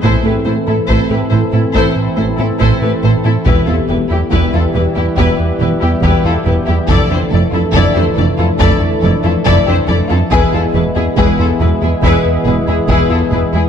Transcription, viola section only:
\new Staff \with { instrumentName = "Viola section" } { \time 4/4 \key d \dorian \tempo 4 = 70 e'16 e'16 e'16 e'16 e'16 e'16 e'16 e'16 e'16 r16 e'16 e'16 e'16 e'16 e'16 e'16 | e'16 e'16 e'16 e'16 e'16 e'16 e'16 e'16 e'16 r16 e'16 e'16 e'16 e'16 e'16 e'16 | e'16 e'16 e'16 e'16 e'16 e'16 e'16 e'16 e'16 r16 e'16 e'16 e'16 e'16 e'16 e'16 | e'16 e'16 e'16 e'16 e'16 e'16 e'16 e'16 e'16 r16 e'16 e'16 e'16 e'16 e'16 e'16 | }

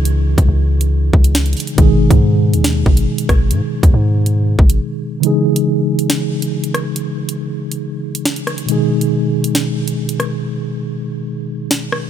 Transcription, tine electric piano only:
\new Staff \with { instrumentName = "Tine electric piano" } { \clef bass \time 4/4 \key cis \minor \tempo 4 = 139 <cis e gis dis' gis'>1 | <b, dis gis dis' gis'>1~ | <b, dis gis dis' gis'>1 | <cis e gis dis' gis'>1~ |
<cis e gis dis' gis'>1 | <b, dis gis dis' gis'>1~ | <b, dis gis dis' gis'>1 | }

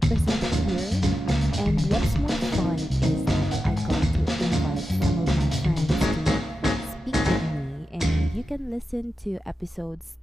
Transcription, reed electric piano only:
<<
  \new Staff \with { instrumentName = "Reed electric piano" } { \time 4/4 \key ees \dorian \tempo 4 = 120 r1 | r2 r8 ees''8 ges''8 aes''8 | r1 | <aes c' ees'>16 r16 <aes c' ees'>16 r8 <aes c' ees'>16 r8. <aes c' ees'>16 <aes c' ees'>16 r4 r16 |
r1 | }
  \new Staff \with { instrumentName = "Reed electric piano" } { \time 4/4 \key ees \dorian r4 <ges aes des' f'>8 r8 <ges aes des' f'>4 r8. <ges aes des' f'>16 | r4 <ges bes c' ees'>8 r8 <ges bes c' ees'>4 r8. <ges bes c' ees'>16 | r4 <ges aes des' f'>8 r8 <ges aes des' f'>4 r8. <ges aes des' f'>16 | r1 |
<ges aes des' f'>8 r2. r8 | }
>>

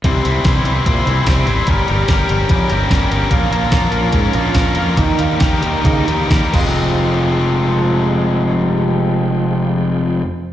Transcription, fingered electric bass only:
\new Staff \with { instrumentName = "Fingered electric bass" } { \clef bass \time 4/4 \key f \minor \tempo 4 = 141 c,8 c,8 c,8 c,8 bes,8 c,8 c,8 aes,,8 | g,,8 g,,8 g,,8 g,,8 f,8 g,,8 g,,8 g,,8 | bes,,8 bes,,8 bes,,8 bes,,8 aes,8 bes,,8 bes,,8 f,8 | ees,8 ees,8 ees,8 ees,8 des8 ees,8 ees,8 f,,8~ |
f,,1~ | f,,1 | }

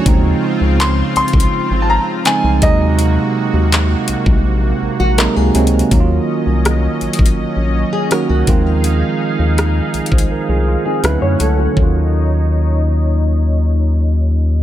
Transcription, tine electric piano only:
<<
  \new Staff \with { instrumentName = "Tine electric piano" } { \time 4/4 \key ees \dorian \tempo 4 = 82 r1 | r2. ees''8 aes''8 | r1 | r4. r16 <aes' c''>16 bes'16 <f' aes'>16 f'16 <c' ees'>8 r8. |
r1 | }
  \new Staff \with { instrumentName = "Tine electric piano" } { \clef bass \time 4/4 \key ees \dorian <des ees f aes c' ees'>2 r4 <des f aes c' ees'>8 <c ges aes bes ees'>8~ | <c ges aes bes ees'>4. r4. <c ges aes bes ees'>8 <c ges aes bes c'>8 | <ees ges bes des' ees' f'>2 r4 <ees ges bes des' ges'>8 <ees f aes c' f'>8~ | <ees f aes c' f'>4. r4. <d fis a cis' fes'>4 |
<ees ges bes des' f'>1 | }
>>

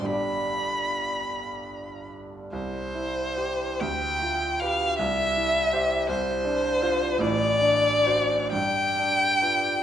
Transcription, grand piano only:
\new Staff \with { instrumentName = "Grand piano" } { \time 6/8 \key g \mixolydian \tempo 4. = 49 <g,, g, d' g' d''>2. | c,8 e'8 <g' c''>8 d,8 f'8 <g' b'>8 | c,8 e'8 <g' c''>8 c,8 d'8 <f' c''>8 | <a,, a,>8 d'8 <fis' c''>8 g,8 d'8 <f' b'>8 | }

